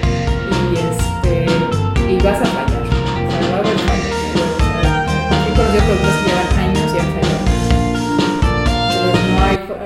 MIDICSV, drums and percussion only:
0, 0, Header, 1, 2, 480
1, 0, Start_track
1, 0, Tempo, 479233
1, 34, Time_signature, 4, 2, 24, 8
1, 9576, End_track
2, 0, Start_track
2, 0, Title_t, "Drums"
2, 33, Note_on_c, 9, 36, 112
2, 35, Note_on_c, 9, 49, 92
2, 133, Note_off_c, 9, 36, 0
2, 135, Note_off_c, 9, 49, 0
2, 274, Note_on_c, 9, 36, 93
2, 279, Note_on_c, 9, 42, 75
2, 374, Note_off_c, 9, 36, 0
2, 379, Note_off_c, 9, 42, 0
2, 517, Note_on_c, 9, 38, 111
2, 523, Note_on_c, 9, 42, 87
2, 617, Note_off_c, 9, 38, 0
2, 623, Note_off_c, 9, 42, 0
2, 755, Note_on_c, 9, 42, 75
2, 855, Note_off_c, 9, 42, 0
2, 994, Note_on_c, 9, 36, 77
2, 995, Note_on_c, 9, 42, 96
2, 1094, Note_off_c, 9, 36, 0
2, 1096, Note_off_c, 9, 42, 0
2, 1237, Note_on_c, 9, 42, 67
2, 1239, Note_on_c, 9, 36, 87
2, 1337, Note_off_c, 9, 42, 0
2, 1339, Note_off_c, 9, 36, 0
2, 1480, Note_on_c, 9, 38, 106
2, 1481, Note_on_c, 9, 42, 76
2, 1580, Note_off_c, 9, 38, 0
2, 1581, Note_off_c, 9, 42, 0
2, 1724, Note_on_c, 9, 42, 73
2, 1825, Note_off_c, 9, 42, 0
2, 1963, Note_on_c, 9, 36, 112
2, 1966, Note_on_c, 9, 42, 85
2, 2063, Note_off_c, 9, 36, 0
2, 2067, Note_off_c, 9, 42, 0
2, 2203, Note_on_c, 9, 36, 97
2, 2209, Note_on_c, 9, 42, 71
2, 2303, Note_off_c, 9, 36, 0
2, 2309, Note_off_c, 9, 42, 0
2, 2443, Note_on_c, 9, 38, 108
2, 2449, Note_on_c, 9, 42, 99
2, 2543, Note_off_c, 9, 38, 0
2, 2549, Note_off_c, 9, 42, 0
2, 2684, Note_on_c, 9, 36, 93
2, 2684, Note_on_c, 9, 42, 74
2, 2784, Note_off_c, 9, 36, 0
2, 2785, Note_off_c, 9, 42, 0
2, 2924, Note_on_c, 9, 36, 83
2, 2930, Note_on_c, 9, 38, 56
2, 3024, Note_off_c, 9, 36, 0
2, 3030, Note_off_c, 9, 38, 0
2, 3051, Note_on_c, 9, 38, 53
2, 3151, Note_off_c, 9, 38, 0
2, 3293, Note_on_c, 9, 38, 66
2, 3394, Note_off_c, 9, 38, 0
2, 3411, Note_on_c, 9, 38, 94
2, 3511, Note_off_c, 9, 38, 0
2, 3648, Note_on_c, 9, 38, 92
2, 3748, Note_off_c, 9, 38, 0
2, 3766, Note_on_c, 9, 38, 99
2, 3867, Note_off_c, 9, 38, 0
2, 3883, Note_on_c, 9, 49, 100
2, 3884, Note_on_c, 9, 36, 115
2, 3983, Note_off_c, 9, 49, 0
2, 3985, Note_off_c, 9, 36, 0
2, 4122, Note_on_c, 9, 44, 69
2, 4126, Note_on_c, 9, 46, 77
2, 4223, Note_off_c, 9, 44, 0
2, 4226, Note_off_c, 9, 46, 0
2, 4359, Note_on_c, 9, 38, 120
2, 4359, Note_on_c, 9, 44, 63
2, 4365, Note_on_c, 9, 46, 99
2, 4459, Note_off_c, 9, 38, 0
2, 4459, Note_off_c, 9, 44, 0
2, 4465, Note_off_c, 9, 46, 0
2, 4601, Note_on_c, 9, 44, 71
2, 4601, Note_on_c, 9, 46, 80
2, 4602, Note_on_c, 9, 36, 102
2, 4701, Note_off_c, 9, 46, 0
2, 4702, Note_off_c, 9, 36, 0
2, 4702, Note_off_c, 9, 44, 0
2, 4840, Note_on_c, 9, 36, 88
2, 4841, Note_on_c, 9, 46, 116
2, 4843, Note_on_c, 9, 44, 62
2, 4940, Note_off_c, 9, 36, 0
2, 4941, Note_off_c, 9, 46, 0
2, 4943, Note_off_c, 9, 44, 0
2, 5081, Note_on_c, 9, 46, 78
2, 5083, Note_on_c, 9, 44, 67
2, 5181, Note_off_c, 9, 46, 0
2, 5183, Note_off_c, 9, 44, 0
2, 5320, Note_on_c, 9, 44, 68
2, 5321, Note_on_c, 9, 38, 121
2, 5322, Note_on_c, 9, 46, 83
2, 5420, Note_off_c, 9, 44, 0
2, 5421, Note_off_c, 9, 38, 0
2, 5423, Note_off_c, 9, 46, 0
2, 5562, Note_on_c, 9, 36, 96
2, 5563, Note_on_c, 9, 44, 62
2, 5565, Note_on_c, 9, 46, 77
2, 5662, Note_off_c, 9, 36, 0
2, 5663, Note_off_c, 9, 44, 0
2, 5665, Note_off_c, 9, 46, 0
2, 5800, Note_on_c, 9, 36, 118
2, 5800, Note_on_c, 9, 44, 67
2, 5801, Note_on_c, 9, 46, 88
2, 5900, Note_off_c, 9, 36, 0
2, 5901, Note_off_c, 9, 44, 0
2, 5901, Note_off_c, 9, 46, 0
2, 6042, Note_on_c, 9, 44, 72
2, 6045, Note_on_c, 9, 46, 80
2, 6142, Note_off_c, 9, 44, 0
2, 6145, Note_off_c, 9, 46, 0
2, 6277, Note_on_c, 9, 38, 118
2, 6277, Note_on_c, 9, 44, 66
2, 6283, Note_on_c, 9, 46, 101
2, 6377, Note_off_c, 9, 38, 0
2, 6377, Note_off_c, 9, 44, 0
2, 6383, Note_off_c, 9, 46, 0
2, 6516, Note_on_c, 9, 46, 79
2, 6517, Note_on_c, 9, 44, 71
2, 6518, Note_on_c, 9, 36, 106
2, 6616, Note_off_c, 9, 46, 0
2, 6617, Note_off_c, 9, 44, 0
2, 6618, Note_off_c, 9, 36, 0
2, 6756, Note_on_c, 9, 46, 111
2, 6759, Note_on_c, 9, 44, 63
2, 6856, Note_off_c, 9, 46, 0
2, 6859, Note_off_c, 9, 44, 0
2, 6994, Note_on_c, 9, 46, 71
2, 6996, Note_on_c, 9, 44, 63
2, 7094, Note_off_c, 9, 46, 0
2, 7096, Note_off_c, 9, 44, 0
2, 7234, Note_on_c, 9, 44, 70
2, 7235, Note_on_c, 9, 38, 123
2, 7236, Note_on_c, 9, 46, 84
2, 7334, Note_off_c, 9, 44, 0
2, 7335, Note_off_c, 9, 38, 0
2, 7336, Note_off_c, 9, 46, 0
2, 7475, Note_on_c, 9, 44, 72
2, 7477, Note_on_c, 9, 46, 80
2, 7478, Note_on_c, 9, 36, 93
2, 7575, Note_off_c, 9, 44, 0
2, 7577, Note_off_c, 9, 46, 0
2, 7578, Note_off_c, 9, 36, 0
2, 7716, Note_on_c, 9, 44, 66
2, 7717, Note_on_c, 9, 46, 88
2, 7718, Note_on_c, 9, 36, 121
2, 7816, Note_off_c, 9, 44, 0
2, 7817, Note_off_c, 9, 46, 0
2, 7818, Note_off_c, 9, 36, 0
2, 7960, Note_on_c, 9, 44, 67
2, 7963, Note_on_c, 9, 46, 77
2, 8060, Note_off_c, 9, 44, 0
2, 8063, Note_off_c, 9, 46, 0
2, 8199, Note_on_c, 9, 38, 116
2, 8199, Note_on_c, 9, 44, 69
2, 8205, Note_on_c, 9, 46, 90
2, 8299, Note_off_c, 9, 38, 0
2, 8299, Note_off_c, 9, 44, 0
2, 8305, Note_off_c, 9, 46, 0
2, 8435, Note_on_c, 9, 46, 84
2, 8436, Note_on_c, 9, 36, 98
2, 8436, Note_on_c, 9, 44, 67
2, 8535, Note_off_c, 9, 46, 0
2, 8536, Note_off_c, 9, 36, 0
2, 8536, Note_off_c, 9, 44, 0
2, 8671, Note_on_c, 9, 46, 115
2, 8673, Note_on_c, 9, 36, 87
2, 8673, Note_on_c, 9, 44, 62
2, 8771, Note_off_c, 9, 46, 0
2, 8773, Note_off_c, 9, 36, 0
2, 8774, Note_off_c, 9, 44, 0
2, 8913, Note_on_c, 9, 46, 77
2, 8915, Note_on_c, 9, 44, 71
2, 9013, Note_off_c, 9, 46, 0
2, 9015, Note_off_c, 9, 44, 0
2, 9153, Note_on_c, 9, 44, 70
2, 9154, Note_on_c, 9, 38, 118
2, 9155, Note_on_c, 9, 46, 80
2, 9253, Note_off_c, 9, 44, 0
2, 9254, Note_off_c, 9, 38, 0
2, 9255, Note_off_c, 9, 46, 0
2, 9394, Note_on_c, 9, 44, 65
2, 9395, Note_on_c, 9, 36, 98
2, 9396, Note_on_c, 9, 46, 78
2, 9494, Note_off_c, 9, 44, 0
2, 9495, Note_off_c, 9, 36, 0
2, 9496, Note_off_c, 9, 46, 0
2, 9576, End_track
0, 0, End_of_file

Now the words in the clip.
Y este. Y vas a fallar sea, va a haber fallas, a huevo. O sea, he conocido productores que llevan años y han fallado. Entonces no hay,